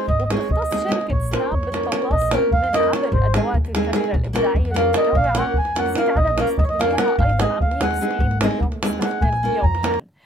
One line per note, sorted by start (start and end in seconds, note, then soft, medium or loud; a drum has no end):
0.08 0.33 G#1 loud
0.08 0.23 D#5 medium
0.08 davul low medium
0.20 davul high soft
0.25 0.30 D#5 soft
0.30 0.46 G#3 medium
0.30 0.47 C4 medium
0.30 0.47 D#4 medium
0.30 0.47 G#4 medium
0.30 0.51 C#5 medium
0.30 davul high medium
0.41 davul high soft
0.50 0.86 D#2 medium
0.50 1.06 D#5 medium
0.50 davul low medium
0.62 davul high soft
0.71 0.87 G#3 medium
0.71 0.87 C4 soft
0.71 0.87 D#4 medium
0.71 0.87 G#4 medium
0.71 davul high medium
0.82 davul high soft
0.88 1.05 G#3 medium
0.88 1.06 C4 medium
0.88 1.06 D#4 soft
0.88 1.06 G#4 medium
0.88 davul high medium
1.01 davul high soft
1.10 1.35 A#1 loud
1.10 1.33 C#5 medium
1.10 davul low medium
1.31 1.47 A#3 medium
1.31 1.48 C#4 medium
1.31 1.48 F4 medium
1.31 1.48 A#4 medium
1.31 1.51 C5 medium
1.31 davul high medium
1.52 1.87 F2 medium
1.52 2.08 C#5 medium
1.52 davul low medium
1.63 davul high soft
1.72 1.88 A#3 medium
1.72 1.88 C#4 soft
1.72 1.89 F4 medium
1.72 1.89 A#4 medium
1.72 davul high medium
1.83 davul high soft
1.92 2.07 A#3 medium
1.92 2.08 C#4 medium
1.92 2.07 F4 medium
1.92 2.08 A#4 medium
1.92 davul high medium
2.02 davul high soft
2.10 2.36 A#1 medium
2.10 2.32 D#5 medium
2.10 davul low medium
2.22 davul high soft
2.31 2.49 A#3 medium
2.31 2.49 C#4 medium
2.31 2.49 F4 medium
2.31 2.49 A#4 medium
2.31 davul high medium
2.51 2.88 F2 medium
2.51 2.74 F5 medium
2.51 davul low medium
2.64 davul high soft
2.73 2.89 A#3 medium
2.73 2.90 C#4 soft
2.73 2.90 F4 soft
2.73 2.90 A#4 medium
2.73 2.92 D#5 loud
2.73 davul high medium
2.83 davul high soft
2.93 3.09 A#3 medium
2.93 3.09 C#4 medium
2.93 3.10 F4 medium
2.93 3.10 A#4 medium
2.93 3.11 C#5 medium
2.93 davul high medium
3.04 davul high soft
3.12 3.37 G#1 loud
3.12 3.33 C5 medium
3.12 davul low medium
3.34 3.51 G#3 medium
3.34 3.51 C4 medium
3.34 3.51 D#4 medium
3.34 3.51 G#4 medium
3.34 davul high medium
3.54 3.90 D#2 medium
3.54 davul low medium
3.65 davul high soft
3.75 3.91 G#3 medium
3.75 3.91 C4 medium
3.75 3.91 D#4 medium
3.75 3.91 G#4 medium
3.75 davul high medium
3.85 davul high soft
3.93 4.10 G#3 medium
3.93 4.10 C4 medium
3.93 4.10 D#4 medium
3.93 4.11 G#4 medium
3.93 davul high medium
4.04 davul high soft
4.13 4.39 A#1 medium
4.13 davul low medium
4.24 davul high soft
4.33 4.51 A#3 medium
4.33 4.51 C#4 medium
4.33 4.51 F4 medium
4.33 4.52 A#4 medium
4.33 davul high medium
4.44 davul high soft
4.54 4.91 F2 medium
4.54 davul low loud
4.65 davul high soft
4.71 4.91 A#3 medium
4.71 4.91 C#4 soft
4.71 4.92 F4 medium
4.71 4.76 F#5 medium
4.76 4.92 A#4 medium
4.76 4.95 F5 medium
4.76 davul high medium
4.93 5.10 A#3 medium
4.93 5.10 C#4 medium
4.93 5.11 F4 soft
4.93 5.11 A#4 medium
4.93 davul high medium
4.98 5.16 D#5 medium
5.05 davul high soft
5.13 5.40 A#1 loud
5.13 5.36 F5 loud
5.13 davul low medium
5.24 davul high soft
5.35 5.52 A#3 medium
5.35 5.53 C#4 medium
5.35 5.53 F4 medium
5.35 5.53 A#4 medium
5.35 5.58 F#5 medium
5.35 davul high medium
5.54 5.93 F2 medium
5.54 davul low medium
5.58 5.79 G#5 medium
5.65 davul high soft
5.75 5.92 A#3 medium
5.75 5.93 C#4 medium
5.75 5.93 F4 medium
5.75 5.93 A#4 medium
5.75 5.98 F#5 medium
5.75 davul high medium
5.86 davul high soft
5.95 6.13 A#3 medium
5.95 6.13 C#4 medium
5.95 6.13 F4 medium
5.95 6.13 A#4 medium
5.95 6.18 F5 medium
5.95 davul high medium
6.06 davul high soft
6.15 6.42 A#1 medium
6.15 6.40 D#5 medium
6.15 davul low medium
6.27 davul high soft
6.38 6.54 A#3 medium
6.38 6.55 C#4 medium
6.38 6.55 F4 medium
6.38 6.55 A#4 medium
6.38 6.48 F5 medium
6.38 davul high medium
6.58 6.95 F2 medium
6.58 6.64 D#5 medium
6.58 davul low medium
6.64 6.69 C#5 medium
6.69 6.80 D#5 medium
6.69 davul high soft
6.79 6.95 A#3 medium
6.79 6.95 C#4 medium
6.79 6.96 F4 medium
6.79 6.96 A#4 medium
6.79 6.94 F5 medium
6.79 davul high medium
6.91 6.98 G#5 medium
6.91 davul high soft
6.98 7.15 A#3 medium
6.98 7.15 C#4 medium
6.98 7.15 F4 medium
6.98 7.15 A#4 medium
6.98 7.17 F#5 medium
6.98 davul high medium
7.08 davul high soft
7.18 7.44 G#1 loud
7.18 7.39 F5 medium
7.18 davul low medium
7.29 davul high soft
7.39 7.56 G#3 medium
7.39 7.56 C4 medium
7.39 7.57 D#4 medium
7.39 7.57 G#4 medium
7.39 7.59 D#5 medium
7.39 davul high medium
7.61 7.97 D#2 medium
7.61 7.81 F5 medium
7.61 davul low medium
7.71 davul high soft
7.81 7.97 G#3 medium
7.81 7.97 C4 medium
7.81 7.97 D#4 soft
7.81 7.98 G#4 medium
7.81 8.39 F#5 medium
7.81 davul high medium
7.91 davul high soft
8.01 8.17 G#3 medium
8.01 8.17 C4 medium
8.01 8.17 D#4 medium
8.01 8.17 G#4 medium
8.11 davul high soft
8.19 8.45 G#1 loud
8.19 davul low medium
8.31 davul high soft
8.41 8.58 G#3 medium
8.41 8.59 C4 medium
8.41 8.59 D#4 medium
8.41 8.59 G#4 medium
8.41 davul high medium
8.51 davul high soft
8.61 8.98 D#2 medium
8.61 davul low medium
8.72 davul high soft
8.83 8.99 G#3 medium
8.83 8.99 C4 medium
8.83 8.99 D#4 medium
8.83 8.99 G#4 medium
8.83 davul high medium
8.93 davul high soft
9.01 9.17 G#3 medium
9.01 9.18 C4 medium
9.01 9.18 D#4 medium
9.01 9.18 G#4 medium
9.01 9.23 F#5 medium
9.01 davul high medium
9.11 davul high soft
9.21 9.47 A#1 loud
9.21 9.65 G#5 medium
9.21 davul low medium
9.33 davul high soft
9.43 9.59 A#3 medium
9.43 9.60 C#4 medium
9.43 9.60 F4 medium
9.43 9.60 A#4 medium
9.62 9.99 F2 medium
9.62 10.00 A#5 medium
9.62 davul low medium
9.75 davul high soft
9.83 10.00 A#3 medium
9.83 10.00 C#4 medium
9.83 10.00 F4 soft
9.83 10.00 A#4 medium
9.83 davul high medium
9.94 davul high soft